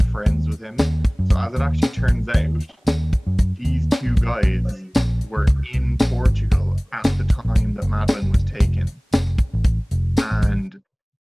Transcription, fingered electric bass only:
0.00 0.13 A#1 medium
0.26 0.51 D#2 loud
0.79 1.03 D#2 medium
1.19 1.43 F#2 medium
1.57 1.81 D#2 medium
1.97 2.22 A#1 medium
2.35 2.59 D#2 loud
2.87 3.11 D#2 medium
3.27 3.51 F#2 medium
3.65 3.89 D#2 medium
4.06 4.30 A#1 medium
4.43 4.68 A#1 loud
4.95 5.20 A#1 medium
5.37 5.61 C#2 medium
5.74 5.98 C2 medium
6.00 6.24 A#1 medium
6.26 6.50 G#1 medium
6.52 6.76 F#1 loud
7.04 7.29 F#1 medium
7.45 7.69 A#1 medium
7.82 8.07 F#1 medium
8.22 8.47 F#1 medium
8.60 8.85 F1 loud
9.13 9.37 F1 medium
9.53 9.78 A1 medium
9.91 10.16 F1 medium
10.31 10.56 A1 medium

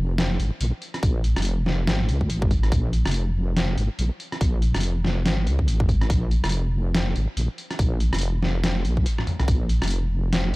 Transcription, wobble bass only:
0.00 0.38 F1 loud
0.39 0.51 G#1 medium
0.61 0.72 A#1 medium
1.03 1.35 A#1 loud
1.36 1.89 F1 loud
1.88 2.10 G#1 medium
2.09 2.31 C#2 medium
2.30 2.71 G#1 medium
2.72 3.04 A#1 loud
3.06 3.77 F1 loud
3.77 3.89 G#1 medium
3.99 4.10 A#1 medium
4.41 4.73 A#1 loud
4.75 5.27 F1 loud
5.26 5.48 G#1 medium
5.47 5.69 C#2 medium
5.68 6.09 G#1 medium
6.10 6.42 A#1 medium
6.44 7.15 F1 loud
7.16 7.27 G#1 medium
7.37 7.48 A#1 medium
7.79 8.11 A#1 loud
8.13 8.86 F1 loud
8.85 9.06 A#1 loud
9.48 9.80 A#1 loud
9.82 10.53 F1 loud

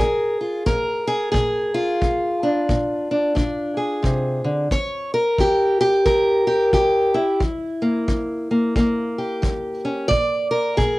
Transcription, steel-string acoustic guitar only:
0.00 0.60 A#2 medium
0.00 1.06 G#4 medium
0.00 0.40 A#4 medium
0.41 0.66 F4 soft
0.66 1.28 A#2 medium
0.66 1.74 A#4 loud
1.07 1.30 G#4 loud
1.32 1.96 A#2 medium
1.32 2.42 G#4 medium
1.74 4.45 F4 medium
2.01 2.63 A#2 medium
2.43 3.10 D4 medium
2.69 3.31 A#2 medium
3.11 3.35 D4 soft
3.35 3.98 A#2 medium
3.35 4.68 D4 soft
3.77 4.67 G#4 medium
4.02 4.44 C3 medium
4.44 4.71 D3 medium
4.72 5.34 D#3 medium
4.72 5.13 C#5 loud
5.14 6.04 A#4 loud
5.39 6.01 D#3 medium
5.39 5.80 G4 medium
5.81 6.46 G4 medium
6.06 6.68 D#3 medium
6.06 7.15 A#4 loud
6.47 6.73 G4 medium
6.73 7.35 D#3 medium
6.73 7.41 G4 medium
7.14 9.84 E4 medium
7.40 8.03 E3 medium
7.82 8.50 A#3 soft
8.08 8.70 E3 medium
8.51 8.76 A#3 soft
8.76 9.38 E3 medium
8.76 10.80 A#3 soft
9.18 10.08 G4 medium
9.42 10.05 E3 medium
9.85 10.07 C#4 soft
10.08 10.71 A#2 medium
10.08 10.50 D5 loud
10.51 10.98 A#4 medium
10.77 10.98 A#2 medium
10.77 10.98 G#4 medium

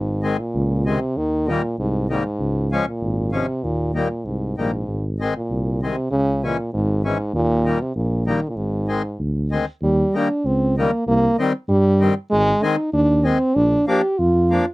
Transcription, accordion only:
0.22 0.36 D#3 soft
0.22 0.37 G#3 soft
0.22 0.37 C4 medium
0.85 0.99 D#3 soft
0.85 1.00 G#3 soft
0.85 1.00 C4 medium
1.48 1.61 D#3 medium
1.48 1.62 G3 medium
1.48 1.62 A#3 medium
2.09 2.23 D#3 medium
2.09 2.24 G3 soft
2.09 2.24 A#3 medium
2.72 2.85 F3 medium
2.72 2.85 G#3 medium
2.72 2.86 C#4 medium
3.32 3.46 F3 medium
3.32 3.46 G#3 soft
3.32 3.46 C#4 medium
3.94 4.08 D#3 medium
3.94 4.08 G3 soft
3.94 4.09 A#3 medium
4.57 4.71 D#3 soft
4.57 4.71 G3 soft
4.57 4.72 A#3 soft
5.20 5.33 D#3 medium
5.20 5.34 G#3 medium
5.20 5.34 C4 medium
5.82 5.96 D#3 soft
5.82 5.96 G#3 soft
5.82 5.96 C4 soft
6.43 6.57 E3 medium
6.43 6.57 G#3 medium
6.43 6.57 C#4 medium
7.04 7.17 E3 soft
7.04 7.18 G#3 soft
7.04 7.18 C#4 medium
7.65 7.78 D#3 medium
7.65 7.79 G3 medium
7.65 7.79 A#3 medium
8.26 8.40 D#3 medium
8.26 8.40 G3 soft
8.26 8.40 A#3 medium
8.88 9.02 D#3 medium
8.88 9.02 G#3 medium
8.88 9.03 C4 medium
9.51 9.65 D#3 medium
9.51 9.65 G#3 soft
9.51 9.66 C4 medium
10.14 10.28 D#3 medium
10.14 10.28 G3 medium
10.14 10.29 A#3 medium
10.77 10.91 D#3 medium
10.77 10.91 G3 soft
10.77 10.91 A#3 medium
11.38 11.52 D#3 medium
11.38 11.52 G3 medium
11.38 11.53 C4 medium
12.00 12.14 D#3 medium
12.00 12.14 G3 medium
12.00 12.14 C4 medium
12.62 12.76 D#3 medium
12.62 12.76 G#3 medium
12.62 12.76 C4 medium
13.23 13.38 D#3 medium
13.23 13.38 G#3 soft
13.23 13.39 C4 medium
13.87 14.01 F3 medium
13.87 14.01 A#3 medium
13.87 14.02 D4 medium
14.50 14.65 F3 medium
14.50 14.65 A#3 soft
14.50 14.66 D4 medium

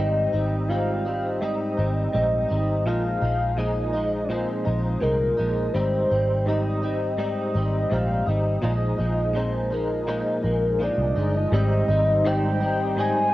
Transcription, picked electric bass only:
0.00 0.26 G#1 loud
0.34 1.56 G#1 medium
1.79 2.07 G#1 medium
2.15 2.43 A#1 medium
2.51 2.86 G#1 medium
2.86 3.15 A#1 medium
3.22 4.44 A#1 medium
4.67 4.96 A#1 medium
5.03 5.32 C2 medium
5.40 5.68 A#1 medium
5.75 6.04 G#1 medium
6.11 7.34 G#1 medium
7.55 7.84 G#1 medium
7.92 8.21 A#1 medium
8.28 8.57 G#1 medium
8.63 8.93 A#1 medium
8.99 10.22 A#1 medium
10.44 10.88 A#1 medium
10.98 11.13 C2 medium
11.16 11.45 G1 medium
11.52 11.81 G#1 loud
11.88 13.12 G#1 loud

